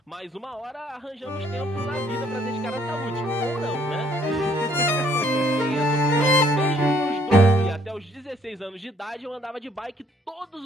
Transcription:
1.25 cello G2, viola D4, violin G4 D5
1.43 viola F4, violin F5
1.59 viola G4, violin G5
1.76 cello A#2, viola D5, violin D6
1.93 viola C5, violin C6
2.10 viola A#4, violin A#5
2.26 cello A2, viola A4, violin A5
2.65 viola C5, violin C6
2.76 cello A#2, violin F4 A#5, viola A#4
3.13 viola A4, violin A5
3.24 viola G4, violin A#4 G5
3.40 viola F4
3.44 violin F5
3.57 viola A4, violin A5
3.73 cello D3, viola G4, violin A4 G5
4.11 viola F4, violin F5
4.23 cello D#3, viola D#4, violin G4 D#5
4.39 viola G4, violin G5
4.55 viola A#4, violin A#5
4.71 cello D3, violin F4 F6, viola F5
4.88 viola D#5, violin D#6
5.05 viola D5, violin D6
5.21 cello C3, violin D#4 C6, viola C5
5.60 viola A#4, violin A#5
5.72 cello D3, violin D4 A5, viola A4
6.11 viola A#4, violin A#5
6.22 viola C5, violin C6
6.41 viola A4, violin A5
6.58 viola G4, violin G5
6.76 cello D3, violin D4 F#5, viola F#4
7.30 cello G2, violin A#3 G5, viola G4

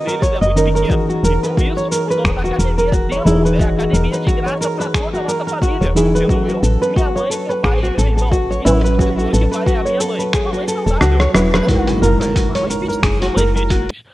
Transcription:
Already playing: synth keys D#3 C#4 A#5
0.07 nylon-string guitar A#4, shaker
0.22 nylon-string guitar C#5, kick, shaker
0.41 fm bass F#1, nylon-string guitar D#5, shaker
0.55 synth keys D#3 C#4 A#4, nylon-string guitar D#4, shaker
0.75 nylon-string guitar A#4, shaker
0.88 synth keys E3 D#4 G#4, nylon-string guitar F#4, kick, shaker
1.09 nylon-string guitar F#4, shaker
1.23 fm bass E1, nylon-string guitar A#4, shaker
1.43 nylon-string guitar B4, shaker
1.57 nylon-string guitar F#4, kick, shaker
1.77 nylon-string guitar C#5, shaker
1.91 nylon-string guitar A#4, shaker
2.10 nylon-string guitar B4, shaker
2.25 fm bass E1, nylon-string guitar G#4, finger snap, kick, shaker
2.44 nylon-string guitar F#4, shaker
2.58 fm bass E1, nylon-string guitar A#4, shaker
2.78 nylon-string guitar A#4, shaker
2.92 nylon-string guitar F#4, kick, shaker
3.12 nylon-string guitar C#5, shaker
3.25 fm bass E1, synth keys E3 D#4 G#4, nylon-string guitar E4, shaker
3.45 nylon-string guitar B4, shaker
3.58 synth keys E3 G#4 D#5, nylon-string guitar F#4, kick, shaker
3.79 nylon-string guitar F#4, shaker
3.93 fm bass E1, nylon-string guitar A#4, shaker
4.13 nylon-string guitar B4, shaker
4.27 nylon-string guitar F#4, kick, shaker
4.46 nylon-string guitar C#5, shaker
4.61 nylon-string guitar A#4, shaker
4.80 nylon-string guitar B4, shaker
4.94 nylon-string guitar G#4, finger snap, kick, shaker
5.13 nylon-string guitar F#4, shaker
5.28 nylon-string guitar A#4, shaker
5.47 nylon-string guitar A#4, shaker
5.62 nylon-string guitar F#4, kick, shaker
5.81 fm bass E1, nylon-string guitar C#5, shaker
5.95 synth keys E3 D#4 G#4, nylon-string guitar E4, shaker
6.15 nylon-string guitar B4, shaker
6.28 synth keys F#3 C#4 B4, nylon-string guitar F#4, kick, shaker
6.48 nylon-string guitar F#4, shaker
6.63 fm bass A1, nylon-string guitar A4, shaker
6.82 nylon-string guitar B4, shaker
6.97 nylon-string guitar F#4, kick, shaker
7.16 nylon-string guitar C#5, shaker
7.30 nylon-string guitar A4, shaker
7.50 nylon-string guitar B4, shaker
7.64 fm bass A1, nylon-string guitar G#4, finger snap, kick, shaker
7.83 nylon-string guitar F#4, shaker
7.98 fm bass A1, nylon-string guitar A4, shaker
8.17 nylon-string guitar A4, shaker
8.31 nylon-string guitar F#4, kick, shaker
8.50 nylon-string guitar C#5, shaker
8.65 fm bass A1, synth keys F#3 C#4 B4, nylon-string guitar E4, shaker
8.84 nylon-string guitar B4, shaker
8.97 synth keys F#3 C#4, nylon-string guitar F#4, kick, shaker
9.02 synth keys B4
9.17 nylon-string guitar F#4, shaker
9.32 fm bass A1, nylon-string guitar A4, shaker
9.51 nylon-string guitar B4, shaker
9.66 nylon-string guitar F#4, kick, shaker
9.85 nylon-string guitar C#5, shaker
10.00 nylon-string guitar A4, shaker
10.19 nylon-string guitar B4, shaker
10.33 nylon-string guitar G#4, finger snap, kick, shaker
10.52 nylon-string guitar F#4, shaker
10.67 nylon-string guitar A4, shaker
10.86 fm bass E1, nylon-string guitar A4, shaker
11.01 fm bass C#2, nylon-string guitar F#4, cross-stick, shaker
11.20 nylon-string guitar C#5, cross-stick, shaker
11.34 fm bass E1, synth keys F#3 C#4 B4, nylon-string guitar E4, cross-stick, shaker
11.54 nylon-string guitar B4, cross-stick, shaker
11.67 synth keys G#3 D#4 E4, nylon-string guitar F#4, kick, open hi-hat, impact, shaker
11.71 synth keys A#4
11.87 nylon-string guitar F#4, open hi-hat, shaker
12.02 fm bass F#1, nylon-string guitar A#4, shaker
12.21 nylon-string guitar A#4, open hi-hat, shaker
12.36 nylon-string guitar F#4, kick, open hi-hat, shaker
12.55 nylon-string guitar C#5, open hi-hat, shaker
12.70 nylon-string guitar A#4, shaker
12.88 nylon-string guitar A#4, shaker
13.03 fm bass F#1, nylon-string guitar G#4, finger snap, kick, open hi-hat, shaker
13.22 nylon-string guitar F#4, open hi-hat, shaker
13.37 fm bass F#1, nylon-string guitar A#4, shaker
13.56 nylon-string guitar A#4, shaker
13.71 nylon-string guitar F#4, kick, open hi-hat, shaker

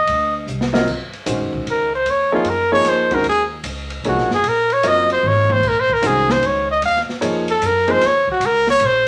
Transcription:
Already playing: trumpet D#5
0.07 upright bass D2, ride
0.47 upright bass C2, hi-hat pedal
0.61 snare
0.73 grand piano F#3 C4 F4 A#4 D#5, snare
0.87 upright bass D#2, kick, crash
1.13 muted upright bass stroke, ride
1.26 upright bass A#1, grand piano D#3 G#3 C#4 F#4 C5, hi-hat pedal, ride
1.39 upright bass F#1
1.53 upright bass D#1, kick
1.65 upright bass C#2, ride
1.70 trumpet A#4
1.95 trumpet C5
2.05 upright bass D#2, ride
2.10 trumpet C#5
2.32 grand piano F3 A#3 D#4 G#4 C#5, trumpet F4
2.44 upright bass F#2, ride
2.49 trumpet A#4
2.72 grand piano F3 A#3 D#4 G#4 C#5, trumpet C#5
2.85 upright bass F2, snare, hi-hat pedal, ride
2.89 trumpet C5
3.11 grand piano D#3 G#3 C#4 F#4 C5, trumpet A#4, kick, ride
3.24 upright bass D#2, ride
3.29 trumpet G#4
3.63 upright bass C#2, hi-hat pedal, ride
3.90 ride
4.04 upright bass C2, grand piano F3 A#3 D#4 G#4 C#5, ride
4.09 trumpet F#4
4.17 upright bass A#1, snare
4.30 upright bass F#1, snare
4.34 trumpet G#4
4.44 upright bass A#1, ride
4.48 trumpet A#4
4.70 trumpet C#5, ride
4.83 upright bass F#1, grand piano F#3 C4 F4 A#4 D#5, hi-hat pedal, ride
4.88 trumpet D#5
5.10 trumpet C5, ride
5.23 upright bass G#1, mid tom
5.28 trumpet C#5
5.36 floor tom
5.50 trumpet C5, floor tom
5.63 upright bass A#1, kick, crash
5.68 trumpet A#4
5.80 trumpet C5
5.90 kick
5.94 trumpet A#4
6.02 upright bass C2, grand piano D#3 G#3 C#4 F#4 C5, hi-hat pedal, ride
6.07 trumpet G#4
6.29 trumpet C5, snare
6.43 upright bass C#2, trumpet C#5, ride
6.71 trumpet D#5
6.82 upright bass D#2, trumpet F5, ride
6.96 snare
7.09 muted upright bass stroke, snare
7.21 upright bass F2, grand piano F3 A#3 D#4 G#4 C#5, hi-hat pedal, ride
7.48 trumpet A4, ride
7.62 upright bass F#2, hi-hat pedal, ride
7.66 trumpet A#4
7.87 grand piano F3 A#3 D#4 G#4 C5, trumpet C5, ride
8.01 upright bass D#2, snare, ride
8.06 trumpet C#5
8.27 muted upright bass stroke, kick
8.31 trumpet F#4
8.40 upright bass C#2, hi-hat pedal, ride
8.46 trumpet A#4
8.67 trumpet C#5, snare
8.80 upright bass A#1, ride
8.86 trumpet C5

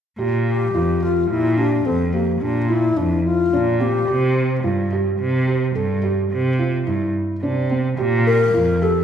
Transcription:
0.18 cello A#2, felt piano G4
0.47 alto flute G4
0.74 cello F2, felt piano F4
1.02 alto flute F4, felt piano G4
1.30 cello A#2, alto flute E4
1.58 alto flute D4, felt piano G4
1.85 cello F2, alto flute C4, felt piano A4
2.14 alto flute A#3, felt piano G4
2.41 cello A#2, alto flute D4
2.69 alto flute E4, felt piano F4
2.97 cello F2, alto flute D4, felt piano E4
3.24 alto flute F4
3.52 cello A#2, felt piano D4
3.80 felt piano C4, alto flute G4
4.08 cello C3, felt piano G4
4.64 cello G2, felt piano F4
4.92 felt piano G4
5.20 cello C3
5.48 felt piano G4
5.75 cello G2, felt piano A4
6.03 felt piano G4
6.31 cello C3
6.59 felt piano F4
6.87 cello G2, felt piano E4
7.43 cello C3, felt piano D4
7.71 felt piano C4
7.98 cello A#2, felt piano G4
8.27 alto flute A#4
8.54 cello F2, felt piano F4
8.82 felt piano G4, alto flute A4

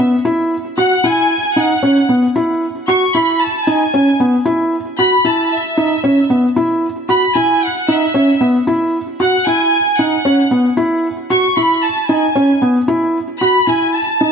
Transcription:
0.00 felt piano B3
0.25 felt piano E4
0.78 felt piano F#4, violin section F#5
1.04 felt piano E4, violin section G#5
1.56 felt piano D#4, violin section F#5
1.83 felt piano C#4
2.09 felt piano B3
2.36 felt piano E4
2.88 felt piano F#4, violin section C#6
3.15 felt piano E4, violin section B5
3.42 violin section A5
3.67 felt piano D#4, violin section G#5
3.94 felt piano C#4
4.20 felt piano B3
4.45 felt piano E4
4.99 felt piano F#4, violin section B5
5.25 felt piano E4, violin section A5
5.54 violin section E5
5.77 felt piano D#4
6.04 felt piano C#4
6.30 felt piano B3
6.56 felt piano E4
7.09 felt piano F#4, violin section B5
7.34 felt piano E4, violin section G#5
7.62 violin section F#5
7.88 felt piano D#4, violin section E5
8.14 felt piano C#4
8.41 felt piano B3
8.67 felt piano E4
9.20 felt piano F#4, violin section F#5
9.46 felt piano E4, violin section G#5
9.99 felt piano D#4, violin section F#5
10.25 felt piano C#4
10.51 felt piano B3
10.77 felt piano E4
11.30 felt piano F#4, violin section C#6
11.57 felt piano E4, violin section B5
11.84 violin section A5
12.09 felt piano D#4, violin section G#5
12.35 felt piano C#4
12.62 felt piano B3
12.88 felt piano E4
13.41 felt piano F#4, violin section B5
13.67 felt piano E4, violin section G#5
13.94 violin section A5
14.21 felt piano D#4

